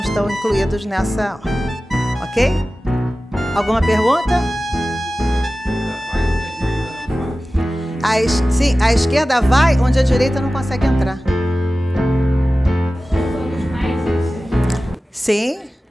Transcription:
<<
  \new Staff \with { instrumentName = "Bandoneon" } { \time 4/4 \key a \minor \tempo 4 = 128 c'''8 b''8 a''8 r4. g''8 a''8 | b''8 gis''8 bes''8 r4. f''8 fis''8 | b''4 gis''2~ gis''8 a''8~ | a''2. r4 |
r1 | r1 | r1 | r1 | }
  \new Staff \with { instrumentName = "Grand piano" } { \clef bass \time 4/4 \key a \minor <a,, a, c g a e'>8 r8 <e,, e, c g a e'>8 r8 <a,, a, c g a e'>8 r8 <e,, e, c g a e'>8 r8 | <b,, b, dis fis b fis'>8 r8 <fis,, fis, dis fis b fis'>8 r8 <b,, b, dis fis b fis'>8 r8 <fis,, fis, dis fis b fis'>8 r32 cis,32 d,32 dis,32 | <e, e gis b gis'>8 r8 <b,, b, e gis b gis'>8 r8 <e, e gis b gis'>8 r8 <b,, b, e gis b gis'>8 r8 | <a,, a, e a c' g'>8 r8 <e,, e, e a c' g'>8 r8 <a,, a, e a c' g'>8 r8 <e,, e, e a c' g'>8 r8 |
<e, e gis b gis'>4. <b,, b, e gis b gis'>4. <e, e gis b gis'>8 r8 | <c, c e g c' g'>4. <g,, g, e g c' g'>4. <c, c e g c' g'>8 r8 | <f, f a c' a'>4. <c, c f a c' a'>4. <f, f a c' a'>8 r8 | <e, e a c' a'>4. <e, e a c' a'>8 <e, e gis b gis'>8 r8 <b,, b, e gis b gis'>8 r32 e,32 f,32 r32 | }
  \new Staff \with { instrumentName = "Upright bass" } { \clef bass \time 4/4 \key a \minor a,,16. r8 r32 e,,16. r8 r32 a,,16. r8 r32 e,,16. r8 r32 | b,,16. r8 r32 fis,,16. r8 r32 b,,16. r8 r32 fis,,16. r16 cis,32 d,32 dis,32 | e,16. r8 r32 b,,16. r8 r32 e,16. r8 r32 b,,16. r8 r32 | a,,16. r8 r32 e,,16. r8 r32 a,,16. r8 r32 e,,16. r8 r32 |
e,4~ e,16. r32 b,,4~ b,,16. r32 e,16. r8 r32 | c,4~ c,16. r32 g,,4~ g,,16. r32 c,16. r8 r32 | f,4~ f,16. r32 c,4~ c,16. r32 f,16. r8 r32 | e,4~ e,16. r32 e,16. r32 e,16. r8 r32 b,,16. r16 e,,32 f,,32 r32 | }
>>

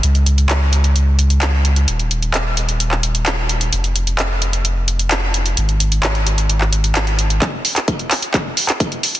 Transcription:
<<
  \new Staff \with { instrumentName = "Sub bass" } { \clef bass \time 4/4 \key f \minor \tempo 4 = 130 des,1 | ees,,1 | f,,1 | aes,,1 |
r1 | }
  \new DrumStaff \with { instrumentName = "Drums" } \drummode { \time 4/4 hh16 hh16 hh16 hh16 <hc hh>8 hh16 hh16 hh8 hh16 hh16 <hc hh>8 hh16 hh16 | hh16 hh16 hh16 hh16 <hc hh>8 hh16 hh16 hh16 hc16 hh16 hh16 <hc hh>8 hh16 hh16 | hh16 hh16 hh16 hh16 <hc hh>8 hh16 hh16 hh8 hh16 hh16 <hc hh>8 hh16 hh16 | hh16 hh16 hh16 hh16 <hc hh>16 hh16 hh16 hh16 hh16 hc16 hh16 hh16 <hc hh>16 hh16 hh16 hh16 |
<hc hh bd>8 hho16 <hc hh>16 <hh bd>16 hh16 <hc hho>16 hh16 <hc hh bd>8 hho16 <hc hh>16 <hh bd>16 hh16 hho16 hh16 | }
>>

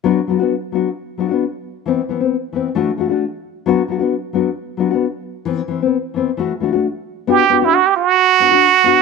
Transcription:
<<
  \new Staff \with { instrumentName = "Muted trumpet" } { \time 4/4 \key b \phrygian \tempo 4 = 133 r1 | r1 | r1 | r1 |
g'8. e'16 fis'16 g'16 fis'2~ fis'8 | }
  \new Staff \with { instrumentName = "Nylon-string guitar" } { \time 4/4 \key b \phrygian <fis b d' fis'>16 r16 <fis b d' fis'>16 <b d' fis'>16 r8 <fis b d' fis'>16 r8. <fis b d' fis'>16 <b d' fis'>16 r4 | <e b c'>16 r16 <e b c'>16 <b c'>16 r8 <e b c'>16 r16 <e a d' fis'>16 r16 <e a d' fis'>16 <a d' fis'>16 r4 | <fis b d' fis'>16 r16 <fis b d' fis'>16 <b d' fis'>16 r8 <fis b d' fis'>16 r8. <fis b d' fis'>16 <b d' fis'>16 r4 | <e b c'>16 r16 <e c'>16 <b c'>16 r8 <e b c'>16 r16 <e a fis'>16 r16 <e a d' fis'>16 <a d' fis'>16 r4 |
<b d' fis'>16 r16 <b d' fis'>16 <d' fis'>16 r4. <b d' fis'>16 <d' fis'>16 r8 <b d' fis'>16 r16 | }
>>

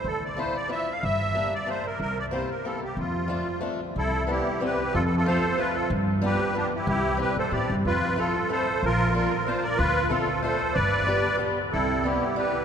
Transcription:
<<
  \new Staff \with { instrumentName = "Accordion" } { \time 3/4 \key f \major \tempo 4 = 186 a'8 d''8 c''8 d''8 \tuplet 3/2 { e''4 f''8 } | e''4. d''8 c''8 bes'8 | bes'8 d''8 c''8 bes'8 a'8 g'8 | f'2 r4 |
\key c \major <e' a'>4 <e' g'>4 <g' b'>4 | \tuplet 3/2 { <f' a'>8 a'8 <f' a'>8 } <a' c''>4 <f' b'>8 <f' a'>8 | r4 <g' b'>4 <d' g'>8 <e' g'>8 | <e' g'>4 <g' b'>8 <a' c''>8 <g' d''>8. r16 |
<f' b'>4 <f' a'>4 <a' c''>4 | <f' bes'>4 <f' bes'>4 <f' c''>8 <bes' d''>8 | <f' b'>4 <f' a'>4 <a' c''>4 | <b' d''>2 r4 |
<e' a'>4 <e' g'>4 <g' b'>4 | }
  \new Staff \with { instrumentName = "Clarinet" } { \time 3/4 \key f \major r2. | r2. | r2. | r2. |
\key c \major r2. | r2. | r2. | r2. |
r2. | r2. | r2. | r2. |
c'4 b4 e'4 | }
  \new Staff \with { instrumentName = "Steel-string acoustic guitar" } { \time 3/4 \key f \major r4 <f a d' e'>8 r8 <f a d' e'>8 r8 | r4 <a bes d' g'>8 r8 <a bes d' g'>8 r8 | r4 <bes c' e' g'>8 r8 <bes c' e' g'>8 r8 | r4 <a c' d' f'>8 r8 <a c' d' f'>8 r8 |
\key c \major r4 <g b c' e'>8 r8 <g b c' e'>8 r8 | r4 <f a c' f'>8 r8 <f a c' f'>8 r8 | r4 <g b d' f'>8 r8 <g b d' f'>8 r8 | r4 <g c' d' e'>8 r8 <g c' d' e'>8 r8 |
r4 <a c' e' f'>8 r8 <a c' e' f'>8 r8 | r4 <bes c' d' f'>8 r8 <bes c' d' f'>8 r8 | r4 <a c' d' f'>8 r8 <a c' d' f'>8 r8 | r4 <g b d' g'>8 r8 <g b d' g'>8 r8 |
r4 <g b c' e'>8 r8 <g b c' e'>8 r8 | }
  \new Staff \with { instrumentName = "Upright bass" } { \clef bass \time 3/4 \key f \major d,2 r4 | g,,2 r4 | c,2 r4 | f,2 r4 |
\key c \major c,2 r4 | f,2 r4 | g,2 r4 | c,4. b,8 a,8 g,8 |
f,2 r4 | bes,,2 r4 | d,2 r4 | g,,2 r4 |
c,2 r4 | }
>>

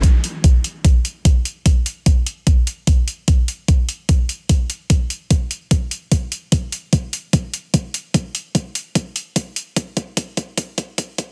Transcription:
\new DrumStaff \with { instrumentName = "Drums" } \drummode { \time 4/4 \tempo 4 = 148 <hh bd>8 hh8 <hh bd>8 hh8 <hh bd>8 hh8 <hh bd>8 hh8 | <hh bd>8 hh8 <hh bd>8 hh8 <hh bd>8 hh8 <hh bd>8 hh8 | <hh bd>8 hh8 <hh bd>8 hh8 <hh bd>8 hh8 <hh bd>8 hh8 | <hh bd>8 hh8 <hh bd>8 hh8 <hh bd>8 hh8 <hh bd>8 hh8 |
<hh bd>8 hh8 <hh bd>8 hh8 <hh bd>8 hh8 <hh bd>8 hh8 | <hh bd>8 hh8 <hh bd>8 hh8 <hh bd>8 hh8 <hh bd>8 hh8 | <hh bd>8 <hh bd>8 <hh bd>8 <hh bd>8 <hh bd>8 <hh bd>8 <hh bd>8 <hh bd>8 | }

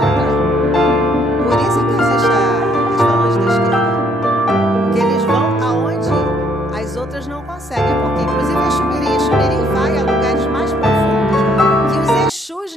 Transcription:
\new Staff \with { instrumentName = "Grand piano" } { \time 6/8 \key d \minor \tempo 4. = 79 << { <a' f'' a''>4. <a' f'' a''>4. | <d'' bes'' d'''>4 <f'' f'''>8 <g'' d''' g'''>4 <d'' d'''>8 | <d'' bes'' d'''>4 <f'' f'''>8 <g'' e''' g'''>4 <d'' d'''>8 | <g' e'' g''>4 <bes' bes''>8 <cis'' a'' cis'''>4. |
<d'' a'' d'''>4. r4. | <a' f'' a''>4 <c'' c'''>8 <d'' a'' d'''>4 <a' a''>8 | <g' e'' g''>4. <g' e'' g''>4. | <a' e'' a''>4 <cis'' cis'''>8 <e'' cis''' e'''>4 <bes' bes''>8 | } \\ { d,16 d'16 a16 f16 a16 d'16 f'16 d'16 c'16 d'16 a16 d'16 | bes,16 g'16 d'16 bes16 d'16 g'16 bes'16 g'16 f'16 g'16 d'16 g'16 | bes,16 e'16 bes16 g16 bes16 e'16 g'16 e'16 d'16 e'16 bes16 e'16 | g,16 e'16 bes16 e16 bes16 e'16 a,16 e'16 a16 e16 e'16 a16 |
<d, f a d'>2. | d,16 d'16 a16 f16 a16 d'16 f'16 d'16 c'16 d'16 a16 d'16 | d,16 e'16 bes16 g16 bes16 e'16 bes16 e'16 d'16 e'16 bes16 e'16 | cis,16 e'16 a16 g16 a16 e'16 g'16 e'16 d'16 e'16 a16 e'16 | } >> }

